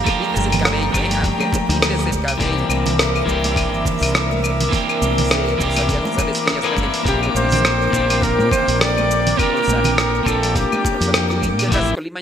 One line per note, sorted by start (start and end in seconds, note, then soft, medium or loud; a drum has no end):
0.00 0.90 F3 medium
0.00 2.07 G4 medium
0.00 2.07 A#5 medium
0.05 0.90 A3 medium
0.05 0.91 A#3 medium
0.05 0.92 D4 medium
0.05 2.09 G5 medium
0.05 kick loud
0.05 open hi-hat soft
0.05 claves medium
0.05 shaker soft
0.10 0.93 G4 medium
0.24 shaker soft
0.36 0.89 G1 medium
0.36 high conga medium
0.36 shaker medium
0.52 open hi-hat medium
0.52 low conga medium
0.52 claves medium
0.52 shaker soft
0.65 cross-stick medium
0.65 open hi-hat soft
0.65 shaker soft
0.82 shaker soft
0.92 1.32 G1 loud
0.92 2.08 F3 medium
0.92 2.09 A3 medium
0.92 2.10 A#3 medium
0.92 kick medium
0.92 claves medium
0.92 shaker medium
0.96 2.10 D4 medium
0.96 2.11 G4 medium
1.11 open hi-hat medium
1.11 muted conga soft
1.11 shaker soft
1.23 kick loud
1.23 open hi-hat soft
1.23 shaker soft
1.40 high conga medium
1.40 claves medium
1.40 shaker soft
1.53 kick loud
1.53 muted conga medium
1.53 shaker medium
1.69 2.28 D2 loud
1.69 open hi-hat medium
1.69 shaker soft
1.82 cross-stick loud
1.82 open hi-hat soft
1.82 claves medium
1.82 shaker soft
1.99 cross-stick soft
1.99 shaker soft
2.11 11.68 A#4 medium
2.11 7.02 E5 medium
2.11 11.68 D6 medium
2.11 kick medium
2.11 high conga medium
2.11 shaker medium
2.28 2.37 C2 medium
2.28 open hi-hat medium
2.28 claves medium
2.28 shaker soft
2.38 2.62 C2 loud
2.38 3.23 E3 medium
2.38 3.24 A#3 medium
2.38 3.25 C4 medium
2.38 3.25 D4 medium
2.38 kick loud
2.38 open hi-hat soft
2.38 shaker soft
2.43 3.26 G4 medium
2.58 shaker soft
2.69 3.22 C2 medium
2.69 high conga medium
2.69 claves medium
2.69 shaker medium
2.86 open hi-hat medium
2.86 low conga loud
2.86 shaker soft
2.99 cross-stick medium
2.99 open hi-hat soft
2.99 shaker soft
3.16 claves medium
3.16 shaker soft
3.25 3.73 C2 loud
3.25 4.68 E3 medium
3.25 4.70 A#3 medium
3.25 4.70 C4 medium
3.25 4.71 D4 medium
3.25 kick medium
3.25 shaker medium
3.31 4.72 G4 medium
3.44 open hi-hat medium
3.44 muted conga soft
3.44 shaker soft
3.56 kick loud
3.56 open hi-hat soft
3.56 claves medium
3.56 shaker soft
3.73 3.82 G1 loud
3.73 shaker soft
3.85 kick loud
3.85 low conga medium
3.85 shaker medium
4.01 4.67 C2 loud
4.01 open hi-hat medium
4.01 claves medium
4.01 shaker soft
4.15 cross-stick loud
4.15 open hi-hat soft
4.15 shaker soft
4.31 high conga medium
4.31 shaker soft
4.44 claves medium
4.44 shaker medium
4.60 open hi-hat medium
4.60 low conga medium
4.60 shaker soft
4.69 5.55 E3 medium
4.69 5.56 A#3 medium
4.69 5.57 C4 medium
4.69 kick loud
4.73 5.58 D4 medium
4.73 5.58 G4 medium
4.73 open hi-hat soft
4.73 shaker soft
4.89 claves medium
4.89 shaker soft
5.02 5.54 C2 medium
5.02 high conga medium
5.02 shaker medium
5.18 open hi-hat medium
5.18 low conga medium
5.18 shaker soft
5.31 cross-stick medium
5.31 open hi-hat soft
5.31 claves medium
5.31 shaker soft
5.48 shaker soft
5.58 5.98 C2 medium
5.58 6.60 E3 medium
5.58 6.60 A#3 medium
5.58 6.61 C4 medium
5.58 kick medium
5.58 shaker medium
5.62 6.62 D4 medium
5.62 6.62 G4 medium
5.76 open hi-hat medium
5.76 muted conga soft
5.76 claves medium
5.76 shaker soft
5.89 kick loud
5.89 open hi-hat soft
5.89 shaker soft
6.05 high conga medium
6.05 shaker soft
6.18 kick loud
6.18 muted conga medium
6.18 claves medium
6.18 shaker medium
6.35 open hi-hat medium
6.35 shaker soft
6.48 cross-stick loud
6.48 open hi-hat soft
6.48 shaker soft
6.63 7.03 E3 medium
6.63 7.02 A#3 medium
6.63 7.03 C4 medium
6.63 7.03 D4 medium
6.63 7.04 E4 medium
6.63 cross-stick soft
6.63 claves medium
6.63 shaker soft
6.77 6.88 G1 medium
6.77 kick medium
6.77 high conga medium
6.77 shaker medium
6.94 open hi-hat medium
6.94 shaker soft
7.03 7.27 A#1 loud
7.03 7.89 A#3 medium
7.03 7.89 C4 medium
7.03 7.90 D4 medium
7.03 11.68 G5 medium
7.03 kick loud
7.03 open hi-hat soft
7.07 7.91 F4 medium
7.07 7.21 G4 medium
7.07 7.92 G4 medium
7.07 shaker soft
7.23 claves medium
7.23 shaker soft
7.35 7.87 A#1 medium
7.35 8.24 C5 loud
7.35 high conga medium
7.35 shaker medium
7.52 open hi-hat medium
7.52 low conga loud
7.52 shaker soft
7.65 cross-stick loud
7.65 open hi-hat soft
7.65 claves medium
7.65 shaker soft
7.82 shaker soft
7.91 8.40 A#1 loud
7.91 9.35 A#3 medium
7.91 9.35 C4 medium
7.91 9.36 D4 medium
7.91 9.37 F4 medium
7.91 kick medium
7.91 shaker medium
7.96 9.37 G4 medium
8.10 open hi-hat medium
8.10 muted conga soft
8.10 claves medium
8.10 shaker soft
8.22 8.50 A#4 loud
8.22 kick loud
8.22 open hi-hat soft
8.22 shaker soft
8.39 8.48 A#2 loud
8.39 shaker soft
8.50 8.82 C5 loud
8.50 kick loud
8.50 low conga medium
8.50 claves medium
8.50 shaker medium
8.68 9.33 A#1 loud
8.68 open hi-hat medium
8.68 shaker soft
8.80 9.41 D5 loud
8.80 cross-stick loud
8.80 open hi-hat soft
8.80 shaker soft
8.98 high conga medium
8.98 claves medium
8.98 shaker soft
9.11 shaker medium
9.27 open hi-hat medium
9.27 low conga medium
9.27 shaker soft
9.37 10.22 A#3 medium
9.37 10.23 C4 medium
9.37 10.24 D4 medium
9.37 10.24 F4 medium
9.37 9.96 A#4 loud
9.37 kick loud
9.37 open hi-hat soft
9.37 claves medium
9.37 shaker soft
9.43 10.25 G4 medium
9.56 shaker soft
9.68 10.20 A#1 medium
9.68 high conga medium
9.68 shaker medium
9.84 open hi-hat medium
9.84 low conga loud
9.84 claves medium
9.84 shaker soft
9.96 10.28 A#4 loud
9.96 cross-stick loud
9.96 open hi-hat soft
9.96 shaker soft
10.15 shaker soft
10.23 10.64 A#1 loud
10.23 11.67 A#3 medium
10.23 11.68 C4 medium
10.23 11.69 D4 medium
10.23 10.57 A4 medium
10.23 kick medium
10.23 claves medium
10.27 11.69 F4 medium
10.27 11.70 G4 medium
10.27 shaker medium
10.43 open hi-hat medium
10.43 muted conga soft
10.43 shaker soft
10.55 11.43 G4 medium
10.55 kick loud
10.55 open hi-hat soft
10.55 shaker soft
10.72 high conga medium
10.72 claves medium
10.72 shaker soft
10.85 kick loud
10.85 muted conga medium
10.85 shaker medium
11.01 11.59 F2 loud
11.01 open hi-hat medium
11.01 shaker soft
11.14 cross-stick loud
11.14 open hi-hat soft
11.14 claves medium
11.14 shaker soft
11.30 cross-stick soft
11.30 shaker soft
11.43 kick medium
11.43 high conga medium
11.43 shaker medium
11.59 11.68 A#2 medium
11.59 open hi-hat medium
11.59 claves medium
11.59 shaker soft
11.68 11.94 A1 loud
11.68 11.95 F3 medium
11.68 11.95 A3 medium
11.68 11.95 C4 medium
11.68 kick loud
11.68 open hi-hat soft
11.73 11.95 E4 medium
11.73 11.95 G4 medium
11.73 11.95 A4 medium
11.73 11.95 E5 medium
11.73 11.95 E6 loud
11.73 shaker medium
11.89 shaker soft